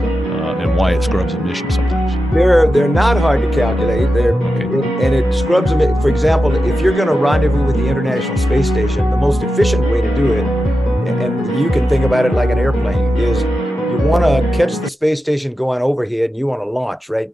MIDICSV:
0, 0, Header, 1, 4, 480
1, 0, Start_track
1, 0, Key_signature, 5, "major"
1, 0, Tempo, 416667
1, 752, Time_signature, 4, 2, 24, 8
1, 17149, End_track
2, 0, Start_track
2, 0, Title_t, "Nylon-string guitar"
2, 0, Program_c, 0, 24
2, 33, Note_on_c, 0, 70, 74
2, 43, Note_on_c, 0, 58, 57
2, 484, Note_off_c, 0, 70, 0
2, 489, Note_off_c, 0, 58, 0
2, 508, Note_on_c, 0, 71, 83
2, 516, Note_on_c, 0, 59, 66
2, 695, Note_off_c, 0, 71, 0
2, 700, Note_off_c, 0, 59, 0
2, 750, Note_on_c, 0, 73, 107
2, 760, Note_on_c, 0, 61, 77
2, 936, Note_off_c, 0, 73, 0
2, 943, Note_off_c, 0, 61, 0
2, 993, Note_on_c, 0, 71, 85
2, 1003, Note_on_c, 0, 59, 76
2, 1178, Note_off_c, 0, 71, 0
2, 1184, Note_off_c, 0, 59, 0
2, 1235, Note_on_c, 0, 70, 79
2, 1244, Note_on_c, 0, 58, 67
2, 1572, Note_off_c, 0, 70, 0
2, 1577, Note_off_c, 0, 58, 0
2, 1597, Note_on_c, 0, 68, 81
2, 1606, Note_on_c, 0, 56, 59
2, 2159, Note_off_c, 0, 68, 0
2, 2164, Note_off_c, 0, 56, 0
2, 2197, Note_on_c, 0, 66, 100
2, 2206, Note_on_c, 0, 54, 76
2, 2381, Note_off_c, 0, 66, 0
2, 2386, Note_off_c, 0, 54, 0
2, 2668, Note_on_c, 0, 66, 102
2, 2677, Note_on_c, 0, 54, 79
2, 3009, Note_off_c, 0, 66, 0
2, 3014, Note_off_c, 0, 54, 0
2, 3041, Note_on_c, 0, 68, 81
2, 3049, Note_on_c, 0, 56, 64
2, 3130, Note_off_c, 0, 68, 0
2, 3136, Note_off_c, 0, 56, 0
2, 3156, Note_on_c, 0, 70, 79
2, 3166, Note_on_c, 0, 58, 68
2, 3340, Note_off_c, 0, 70, 0
2, 3346, Note_off_c, 0, 58, 0
2, 3395, Note_on_c, 0, 71, 87
2, 3405, Note_on_c, 0, 59, 68
2, 3845, Note_off_c, 0, 71, 0
2, 3851, Note_off_c, 0, 59, 0
2, 3870, Note_on_c, 0, 70, 74
2, 3880, Note_on_c, 0, 58, 62
2, 4323, Note_off_c, 0, 70, 0
2, 4328, Note_off_c, 0, 58, 0
2, 4361, Note_on_c, 0, 71, 85
2, 4370, Note_on_c, 0, 59, 69
2, 4543, Note_off_c, 0, 71, 0
2, 4549, Note_off_c, 0, 59, 0
2, 4591, Note_on_c, 0, 73, 111
2, 4601, Note_on_c, 0, 61, 91
2, 4777, Note_off_c, 0, 73, 0
2, 4783, Note_off_c, 0, 61, 0
2, 4831, Note_on_c, 0, 71, 80
2, 4840, Note_on_c, 0, 59, 68
2, 5017, Note_off_c, 0, 71, 0
2, 5023, Note_off_c, 0, 59, 0
2, 5077, Note_on_c, 0, 70, 84
2, 5087, Note_on_c, 0, 58, 67
2, 5413, Note_off_c, 0, 70, 0
2, 5418, Note_off_c, 0, 58, 0
2, 5434, Note_on_c, 0, 68, 97
2, 5443, Note_on_c, 0, 56, 67
2, 5526, Note_off_c, 0, 68, 0
2, 5532, Note_off_c, 0, 56, 0
2, 5549, Note_on_c, 0, 70, 91
2, 5558, Note_on_c, 0, 58, 70
2, 5736, Note_off_c, 0, 70, 0
2, 5741, Note_off_c, 0, 58, 0
2, 5794, Note_on_c, 0, 71, 91
2, 5804, Note_on_c, 0, 59, 70
2, 6470, Note_off_c, 0, 71, 0
2, 6475, Note_off_c, 0, 59, 0
2, 6514, Note_on_c, 0, 66, 97
2, 6523, Note_on_c, 0, 54, 77
2, 6852, Note_off_c, 0, 66, 0
2, 6856, Note_off_c, 0, 54, 0
2, 6870, Note_on_c, 0, 68, 82
2, 6880, Note_on_c, 0, 56, 67
2, 6964, Note_off_c, 0, 68, 0
2, 6969, Note_off_c, 0, 56, 0
2, 6990, Note_on_c, 0, 70, 88
2, 6999, Note_on_c, 0, 58, 67
2, 7176, Note_off_c, 0, 70, 0
2, 7182, Note_off_c, 0, 58, 0
2, 7231, Note_on_c, 0, 71, 77
2, 7239, Note_on_c, 0, 59, 60
2, 7683, Note_off_c, 0, 71, 0
2, 7687, Note_off_c, 0, 59, 0
2, 7715, Note_on_c, 0, 70, 76
2, 7725, Note_on_c, 0, 58, 61
2, 8165, Note_off_c, 0, 70, 0
2, 8170, Note_off_c, 0, 58, 0
2, 8192, Note_on_c, 0, 71, 87
2, 8201, Note_on_c, 0, 59, 65
2, 8377, Note_off_c, 0, 71, 0
2, 8383, Note_off_c, 0, 59, 0
2, 8433, Note_on_c, 0, 73, 104
2, 8443, Note_on_c, 0, 61, 77
2, 8618, Note_off_c, 0, 73, 0
2, 8624, Note_off_c, 0, 61, 0
2, 8675, Note_on_c, 0, 71, 86
2, 8683, Note_on_c, 0, 59, 74
2, 8859, Note_off_c, 0, 71, 0
2, 8864, Note_off_c, 0, 59, 0
2, 8916, Note_on_c, 0, 70, 76
2, 8926, Note_on_c, 0, 58, 66
2, 9253, Note_off_c, 0, 70, 0
2, 9258, Note_off_c, 0, 58, 0
2, 9280, Note_on_c, 0, 68, 81
2, 9289, Note_on_c, 0, 56, 63
2, 9841, Note_off_c, 0, 68, 0
2, 9845, Note_off_c, 0, 56, 0
2, 9877, Note_on_c, 0, 66, 99
2, 9887, Note_on_c, 0, 54, 73
2, 10061, Note_off_c, 0, 66, 0
2, 10067, Note_off_c, 0, 54, 0
2, 10349, Note_on_c, 0, 66, 100
2, 10359, Note_on_c, 0, 54, 80
2, 10689, Note_off_c, 0, 66, 0
2, 10694, Note_off_c, 0, 54, 0
2, 10721, Note_on_c, 0, 68, 81
2, 10731, Note_on_c, 0, 56, 62
2, 10810, Note_off_c, 0, 68, 0
2, 10816, Note_off_c, 0, 56, 0
2, 10837, Note_on_c, 0, 70, 79
2, 10846, Note_on_c, 0, 58, 65
2, 11021, Note_off_c, 0, 70, 0
2, 11026, Note_off_c, 0, 58, 0
2, 11074, Note_on_c, 0, 71, 91
2, 11083, Note_on_c, 0, 59, 66
2, 11525, Note_off_c, 0, 71, 0
2, 11529, Note_off_c, 0, 59, 0
2, 11550, Note_on_c, 0, 70, 76
2, 11558, Note_on_c, 0, 58, 63
2, 12002, Note_off_c, 0, 70, 0
2, 12007, Note_off_c, 0, 58, 0
2, 12038, Note_on_c, 0, 71, 84
2, 12047, Note_on_c, 0, 59, 69
2, 12221, Note_off_c, 0, 71, 0
2, 12227, Note_off_c, 0, 59, 0
2, 12269, Note_on_c, 0, 73, 108
2, 12277, Note_on_c, 0, 61, 91
2, 12456, Note_off_c, 0, 73, 0
2, 12461, Note_off_c, 0, 61, 0
2, 12510, Note_on_c, 0, 71, 78
2, 12521, Note_on_c, 0, 59, 66
2, 12697, Note_off_c, 0, 71, 0
2, 12703, Note_off_c, 0, 59, 0
2, 12755, Note_on_c, 0, 70, 81
2, 12765, Note_on_c, 0, 58, 66
2, 13092, Note_off_c, 0, 70, 0
2, 13098, Note_off_c, 0, 58, 0
2, 13112, Note_on_c, 0, 68, 97
2, 13122, Note_on_c, 0, 56, 67
2, 13205, Note_off_c, 0, 68, 0
2, 13211, Note_off_c, 0, 56, 0
2, 13228, Note_on_c, 0, 70, 94
2, 13237, Note_on_c, 0, 58, 70
2, 13415, Note_off_c, 0, 70, 0
2, 13421, Note_off_c, 0, 58, 0
2, 13474, Note_on_c, 0, 71, 87
2, 13484, Note_on_c, 0, 59, 67
2, 14150, Note_off_c, 0, 71, 0
2, 14156, Note_off_c, 0, 59, 0
2, 14195, Note_on_c, 0, 66, 97
2, 14203, Note_on_c, 0, 54, 74
2, 14532, Note_off_c, 0, 66, 0
2, 14536, Note_off_c, 0, 54, 0
2, 14550, Note_on_c, 0, 68, 81
2, 14558, Note_on_c, 0, 56, 66
2, 14644, Note_off_c, 0, 68, 0
2, 14649, Note_off_c, 0, 56, 0
2, 14670, Note_on_c, 0, 70, 84
2, 14680, Note_on_c, 0, 58, 67
2, 14856, Note_off_c, 0, 70, 0
2, 14862, Note_off_c, 0, 58, 0
2, 14910, Note_on_c, 0, 71, 77
2, 14919, Note_on_c, 0, 59, 61
2, 15362, Note_off_c, 0, 71, 0
2, 15367, Note_off_c, 0, 59, 0
2, 15395, Note_on_c, 0, 70, 78
2, 15404, Note_on_c, 0, 58, 60
2, 15845, Note_off_c, 0, 70, 0
2, 15850, Note_off_c, 0, 58, 0
2, 15871, Note_on_c, 0, 71, 86
2, 15880, Note_on_c, 0, 59, 67
2, 16057, Note_off_c, 0, 71, 0
2, 16062, Note_off_c, 0, 59, 0
2, 16114, Note_on_c, 0, 73, 105
2, 16124, Note_on_c, 0, 61, 76
2, 16299, Note_off_c, 0, 73, 0
2, 16305, Note_off_c, 0, 61, 0
2, 16355, Note_on_c, 0, 71, 86
2, 16365, Note_on_c, 0, 59, 74
2, 16539, Note_off_c, 0, 71, 0
2, 16545, Note_off_c, 0, 59, 0
2, 16596, Note_on_c, 0, 70, 78
2, 16606, Note_on_c, 0, 58, 66
2, 16933, Note_off_c, 0, 70, 0
2, 16938, Note_off_c, 0, 58, 0
2, 16959, Note_on_c, 0, 68, 79
2, 16968, Note_on_c, 0, 56, 62
2, 17149, Note_off_c, 0, 56, 0
2, 17149, Note_off_c, 0, 68, 0
2, 17149, End_track
3, 0, Start_track
3, 0, Title_t, "Clean electric guitar"
3, 0, Program_c, 1, 27
3, 0, Note_on_c, 1, 54, 87
3, 0, Note_on_c, 1, 61, 97
3, 33, Note_on_c, 1, 63, 90
3, 257, Note_off_c, 1, 54, 0
3, 270, Note_on_c, 1, 54, 98
3, 513, Note_on_c, 1, 51, 85
3, 752, Note_on_c, 1, 47, 94
3, 992, Note_off_c, 1, 61, 0
3, 1217, Note_off_c, 1, 54, 0
3, 1231, Note_on_c, 1, 54, 94
3, 1233, Note_off_c, 1, 63, 0
3, 1713, Note_off_c, 1, 51, 0
3, 1713, Note_on_c, 1, 61, 101
3, 1953, Note_off_c, 1, 47, 0
3, 1954, Note_on_c, 1, 59, 86
3, 2179, Note_off_c, 1, 54, 0
3, 2192, Note_on_c, 1, 54, 88
3, 2432, Note_on_c, 1, 51, 82
3, 2672, Note_off_c, 1, 51, 0
3, 2673, Note_off_c, 1, 54, 0
3, 2673, Note_off_c, 1, 59, 0
3, 2673, Note_off_c, 1, 61, 0
3, 2674, Note_on_c, 1, 47, 91
3, 3154, Note_on_c, 1, 54, 86
3, 3633, Note_on_c, 1, 61, 99
3, 3873, Note_off_c, 1, 47, 0
3, 3877, Note_on_c, 1, 63, 90
3, 4100, Note_off_c, 1, 54, 0
3, 4114, Note_on_c, 1, 54, 96
3, 4353, Note_on_c, 1, 51, 74
3, 4596, Note_on_c, 1, 47, 93
3, 4833, Note_off_c, 1, 61, 0
3, 5061, Note_off_c, 1, 54, 0
3, 5074, Note_on_c, 1, 54, 88
3, 5075, Note_off_c, 1, 63, 0
3, 5553, Note_off_c, 1, 51, 0
3, 5554, Note_on_c, 1, 61, 97
3, 5794, Note_off_c, 1, 47, 0
3, 5796, Note_on_c, 1, 59, 83
3, 6018, Note_off_c, 1, 54, 0
3, 6032, Note_on_c, 1, 54, 85
3, 6273, Note_on_c, 1, 51, 89
3, 6512, Note_off_c, 1, 54, 0
3, 6513, Note_off_c, 1, 51, 0
3, 6513, Note_off_c, 1, 61, 0
3, 6513, Note_on_c, 1, 47, 104
3, 6514, Note_off_c, 1, 59, 0
3, 6994, Note_on_c, 1, 54, 85
3, 7475, Note_on_c, 1, 61, 94
3, 7713, Note_off_c, 1, 47, 0
3, 7715, Note_on_c, 1, 63, 94
3, 7938, Note_off_c, 1, 54, 0
3, 7952, Note_on_c, 1, 54, 98
3, 8194, Note_on_c, 1, 51, 83
3, 8433, Note_on_c, 1, 47, 99
3, 8674, Note_off_c, 1, 61, 0
3, 8898, Note_off_c, 1, 54, 0
3, 8912, Note_on_c, 1, 54, 95
3, 8914, Note_off_c, 1, 63, 0
3, 9393, Note_off_c, 1, 51, 0
3, 9394, Note_on_c, 1, 61, 102
3, 9633, Note_off_c, 1, 47, 0
3, 9634, Note_on_c, 1, 59, 83
3, 9860, Note_off_c, 1, 54, 0
3, 9873, Note_on_c, 1, 54, 92
3, 10112, Note_on_c, 1, 51, 85
3, 10352, Note_on_c, 1, 47, 91
3, 10353, Note_off_c, 1, 51, 0
3, 10353, Note_off_c, 1, 54, 0
3, 10353, Note_off_c, 1, 59, 0
3, 10353, Note_off_c, 1, 61, 0
3, 10834, Note_on_c, 1, 54, 83
3, 11312, Note_on_c, 1, 61, 99
3, 11552, Note_off_c, 1, 47, 0
3, 11554, Note_on_c, 1, 63, 94
3, 11777, Note_off_c, 1, 54, 0
3, 11791, Note_on_c, 1, 54, 95
3, 12030, Note_on_c, 1, 51, 74
3, 12271, Note_on_c, 1, 47, 91
3, 12512, Note_off_c, 1, 61, 0
3, 12739, Note_off_c, 1, 54, 0
3, 12753, Note_off_c, 1, 63, 0
3, 12753, Note_on_c, 1, 54, 91
3, 13230, Note_on_c, 1, 61, 94
3, 13231, Note_off_c, 1, 51, 0
3, 13471, Note_on_c, 1, 59, 85
3, 13472, Note_off_c, 1, 47, 0
3, 13696, Note_off_c, 1, 54, 0
3, 13710, Note_on_c, 1, 54, 87
3, 13952, Note_on_c, 1, 51, 86
3, 14190, Note_on_c, 1, 47, 103
3, 14191, Note_off_c, 1, 54, 0
3, 14191, Note_off_c, 1, 61, 0
3, 14192, Note_off_c, 1, 59, 0
3, 14193, Note_off_c, 1, 51, 0
3, 14673, Note_on_c, 1, 54, 86
3, 15153, Note_on_c, 1, 61, 98
3, 15391, Note_off_c, 1, 47, 0
3, 15392, Note_on_c, 1, 63, 91
3, 15617, Note_off_c, 1, 54, 0
3, 15631, Note_on_c, 1, 54, 99
3, 15870, Note_on_c, 1, 51, 86
3, 16112, Note_on_c, 1, 47, 94
3, 16353, Note_off_c, 1, 61, 0
3, 16574, Note_off_c, 1, 54, 0
3, 16588, Note_on_c, 1, 54, 99
3, 16593, Note_off_c, 1, 63, 0
3, 17071, Note_off_c, 1, 51, 0
3, 17073, Note_on_c, 1, 61, 102
3, 17149, Note_off_c, 1, 47, 0
3, 17149, Note_off_c, 1, 54, 0
3, 17149, Note_off_c, 1, 61, 0
3, 17149, End_track
4, 0, Start_track
4, 0, Title_t, "808-style bass"
4, 0, Program_c, 2, 38
4, 30, Note_on_c, 2, 34, 99
4, 152, Note_on_c, 2, 35, 96
4, 169, Note_off_c, 2, 34, 0
4, 266, Note_off_c, 2, 35, 0
4, 751, Note_on_c, 2, 35, 113
4, 1443, Note_off_c, 2, 35, 0
4, 1952, Note_on_c, 2, 35, 105
4, 2644, Note_off_c, 2, 35, 0
4, 2674, Note_on_c, 2, 35, 112
4, 3134, Note_off_c, 2, 35, 0
4, 3394, Note_on_c, 2, 35, 109
4, 4233, Note_on_c, 2, 37, 100
4, 4251, Note_off_c, 2, 35, 0
4, 4413, Note_on_c, 2, 35, 102
4, 4431, Note_off_c, 2, 37, 0
4, 4584, Note_off_c, 2, 35, 0
4, 4594, Note_on_c, 2, 35, 105
4, 4953, Note_on_c, 2, 47, 105
4, 4970, Note_off_c, 2, 35, 0
4, 5295, Note_off_c, 2, 47, 0
4, 5792, Note_on_c, 2, 35, 108
4, 6253, Note_off_c, 2, 35, 0
4, 6512, Note_on_c, 2, 35, 113
4, 7204, Note_off_c, 2, 35, 0
4, 7232, Note_on_c, 2, 35, 109
4, 7712, Note_on_c, 2, 34, 99
4, 7729, Note_off_c, 2, 35, 0
4, 7833, Note_on_c, 2, 35, 97
4, 7850, Note_off_c, 2, 34, 0
4, 7947, Note_off_c, 2, 35, 0
4, 8434, Note_on_c, 2, 35, 114
4, 9125, Note_off_c, 2, 35, 0
4, 9633, Note_on_c, 2, 35, 110
4, 10324, Note_off_c, 2, 35, 0
4, 10353, Note_on_c, 2, 35, 109
4, 10814, Note_off_c, 2, 35, 0
4, 11073, Note_on_c, 2, 35, 110
4, 11913, Note_on_c, 2, 37, 102
4, 11931, Note_off_c, 2, 35, 0
4, 12092, Note_on_c, 2, 35, 101
4, 12109, Note_off_c, 2, 37, 0
4, 12263, Note_off_c, 2, 35, 0
4, 12273, Note_on_c, 2, 35, 106
4, 12633, Note_on_c, 2, 47, 105
4, 12650, Note_off_c, 2, 35, 0
4, 12975, Note_off_c, 2, 47, 0
4, 13472, Note_on_c, 2, 35, 110
4, 13933, Note_off_c, 2, 35, 0
4, 14193, Note_on_c, 2, 35, 112
4, 14884, Note_off_c, 2, 35, 0
4, 14912, Note_on_c, 2, 35, 105
4, 15392, Note_on_c, 2, 34, 101
4, 15409, Note_off_c, 2, 35, 0
4, 15512, Note_on_c, 2, 35, 101
4, 15529, Note_off_c, 2, 34, 0
4, 15626, Note_off_c, 2, 35, 0
4, 16113, Note_on_c, 2, 35, 115
4, 16804, Note_off_c, 2, 35, 0
4, 17149, End_track
0, 0, End_of_file